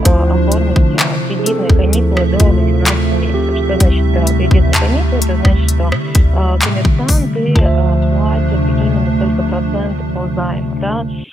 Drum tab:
HH |x-x-x-x-x-x-x---|x-x-x-x-x-x-x-o-|----------------|
CP |----x-------x---|----x-------x---|----------------|
SD |---------r------|-------r-r------|----------------|
BD |o--o---o--o-----|o--o---o--o--oo-|o---------------|